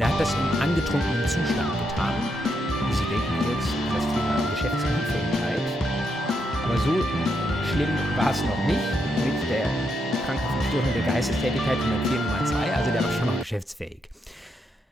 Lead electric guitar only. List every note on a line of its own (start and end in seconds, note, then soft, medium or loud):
0.03 0.26 D5 medium
0.29 0.52 E5 medium
0.52 1.00 F5 medium
1.01 1.69 G5 loud
2.00 2.44 G5 loud
2.46 2.70 E5 medium
2.72 3.63 D5 medium
3.91 3.97 D5 medium
4.16 4.40 E5 medium
4.40 4.76 F5 medium
4.76 4.87 E5 medium
4.88 5.55 G5 medium
5.85 6.30 G5 medium
6.31 6.55 E5 medium
6.55 7.29 D5 medium
7.27 7.49 E5 medium
7.49 7.73 F5 medium
7.73 8.23 G5 loud
8.21 8.44 A5 loud
8.46 8.70 A#5 medium
8.70 8.94 G5 medium
8.93 9.41 A5 medium
9.42 9.64 A#5 medium
9.65 9.87 A5 loud
9.88 10.12 A#5 loud
10.12 10.37 A5 loud
10.37 10.60 A#5 medium
10.60 11.05 C6 loud
11.59 11.82 D5 medium
11.81 11.88 E5 medium
12.07 12.39 F5 medium
12.39 12.50 E5 medium
12.52 13.02 G5 medium
13.02 13.20 F5 medium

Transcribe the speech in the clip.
er hat das in angetrunkenem Zustand getan. Sie denken kurz an das Thema Geschäftsunfähigkeit. Aber so schlimm war es noch nicht mit der krankhaften Störung der Geistestätigkeit 104 Nummer 2, also der war schon noch geschäftsfähig.